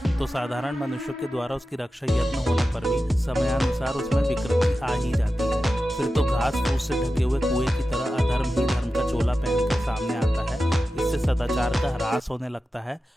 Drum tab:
CC |----------------|x---------------|----------------|----------------|
HH |----------------|x-o-x-o-x-o-x-o-|x-o-x-o-x-o-x-o-|x-o-x-o-x-o-x-o-|
SH |----------------|xxxxxxxxxxxxxxxx|xxxxxxxxxxxxxxxx|xxxxxxxxxxxxxxxx|
CP |----------------|----x-------x---|----x-------x---|----x-------x---|
SD |o---------------|----------------|----------------|----------------|
BD |o---------------|o---o---o---o---|o---o---o---o---|o---o---o---o---|

CC |----------------|----------------|
HH |x-o-x-o-x-o-x-o-|x-o-x-o-x-o-x-o-|
SH |xxxxxxxxxxxxxxxx|xxxxxxxxxxxxxxxx|
CP |----x-------x---|----x-------x---|
SD |----------------|----------------|
BD |o---o---o---o---|o---o---o---o---|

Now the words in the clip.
तो साधारण मनुष्यों के द्वारा उसकी रक्षा यत्न होने पर भी समयानुसार उसमें विकृति आ ही जाती है। फिर तो घास फूस से ढके हुए कुएँ की तरह अधर्म ही धर्म का चोला पहनकर सामने आता है। इससे सदाचार का ह्रास होने लगता है